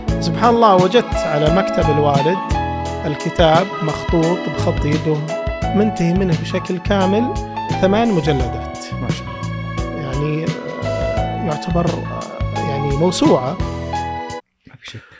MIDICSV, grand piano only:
0, 0, Header, 1, 2, 480
1, 0, Start_track
1, 0, Key_signature, 3, "major"
1, 0, Tempo, 693642
1, 60, Time_signature, 4, 2, 24, 8
1, 9968, End_track
2, 0, Start_track
2, 0, Title_t, "Grand piano"
2, 0, Program_c, 0, 0
2, 794, Note_on_c, 0, 76, 91
2, 1024, Note_off_c, 0, 76, 0
2, 1035, Note_on_c, 0, 76, 95
2, 1273, Note_off_c, 0, 76, 0
2, 1278, Note_on_c, 0, 80, 103
2, 1491, Note_off_c, 0, 80, 0
2, 1518, Note_on_c, 0, 81, 108
2, 1731, Note_off_c, 0, 81, 0
2, 1762, Note_on_c, 0, 80, 94
2, 3400, Note_off_c, 0, 80, 0
2, 3664, Note_on_c, 0, 76, 74
2, 3788, Note_off_c, 0, 76, 0
2, 3798, Note_on_c, 0, 76, 77
2, 3902, Note_on_c, 0, 78, 82
2, 3904, Note_off_c, 0, 76, 0
2, 4859, Note_on_c, 0, 80, 85
2, 4887, Note_off_c, 0, 78, 0
2, 5235, Note_on_c, 0, 81, 85
2, 5238, Note_off_c, 0, 80, 0
2, 5343, Note_off_c, 0, 81, 0
2, 5353, Note_on_c, 0, 79, 84
2, 5688, Note_off_c, 0, 79, 0
2, 5722, Note_on_c, 0, 78, 68
2, 6166, Note_off_c, 0, 78, 0
2, 7508, Note_on_c, 0, 76, 81
2, 7623, Note_off_c, 0, 76, 0
2, 7633, Note_on_c, 0, 76, 80
2, 7734, Note_on_c, 0, 78, 86
2, 7743, Note_off_c, 0, 76, 0
2, 8428, Note_off_c, 0, 78, 0
2, 8690, Note_on_c, 0, 80, 82
2, 9164, Note_on_c, 0, 83, 93
2, 9188, Note_off_c, 0, 80, 0
2, 9639, Note_on_c, 0, 80, 89
2, 9666, Note_off_c, 0, 83, 0
2, 9968, Note_off_c, 0, 80, 0
2, 9968, End_track
0, 0, End_of_file